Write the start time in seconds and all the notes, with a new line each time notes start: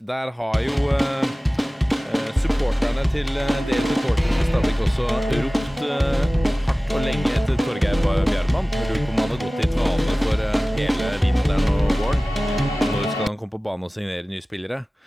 0.54 kick, ride
0.67 snare
0.77 kick, ride
0.91 kick
0.99 snare, ride
1.13 ride
1.22 snare, ride
1.45 kick, ride
1.59 snare, ride
1.81 kick, ride
1.90 snare, ride
2.14 snare
2.26 ride
2.36 E1, snare
2.49 snare
2.59 ride
2.71 snare
2.82 snare, ride
3.04 kick, ride
3.27 ride, swell
3.40 ride
3.48 snare, ride
3.72 snare, ride
3.78 snare, ride
3.84 snare, ride
3.89 snare, ride
3.95 snare, ride
4.08 kick, ride
4.17 E1 E3, kick, crash, ride
4.30 snare
4.40 kick, ride
4.54 kick
4.63 G#3, snare, ride
4.76 ride
4.86 kick, ride
5.09 A3, ride
5.22 ride
5.31 D3, ride, low conga
5.54 A3, snare, ride
5.67 low conga
5.77 B3, ride
5.90 B3
5.99 E1 E3, kick, ride
6.12 snare
6.23 kick, ride
6.34 kick
6.45 G#3, snare, ride
6.68 kick, ride
6.90 A3, ride
7.03 ride
7.12 D3, ride
7.25 snare
7.36 A3, kick, ride
7.48 kick
7.58 B3, snare, ride
7.71 B3, ride
7.81 E1 E3, kick, ride
7.92 snare
8.03 kick, ride
8.17 kick
8.26 G#3, snare, ride
8.38 ride
8.49 kick, ride
8.72 A3, ride
8.85 ride
8.95 D3, ride, low conga
9.17 A3, snare, ride
9.30 low conga
9.40 B3, ride
9.52 B3
9.62 E1 E3, kick, ride
9.76 snare
9.85 snare, ride
9.98 snare, ride, low conga
10.08 G#3, snare, ride
10.21 snare, ride
10.31 kick, ride
10.53 A3, snare, ride
10.67 ride
10.76 D3, ride
10.89 snare
10.99 A3, ride
11.12 snare
11.21 B1 B3, ride
11.34 B3, snare
11.44 D1 D3 A3 C#4 F#4, kick, ride
11.57 snare
11.67 kick, ride
11.79 kick
11.90 F#3, snare, ride
12.03 ride
12.13 kick, ride
12.35 G#3, ride
12.48 ride
12.58 C#3, ride, low conga
12.81 G#3, snare, ride
12.93 low conga
13.03 A3, ride
13.16 A3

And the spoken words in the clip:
Der har jo eh, eh supporterne til en del supportere til Stabæk også ropt eh, hardt og lenge etter Torgeir Bjarmann. Lurt på om han har gått i dvale for eh, hele vinteren og våren. Når skal han komme på banen og signere nye spillere?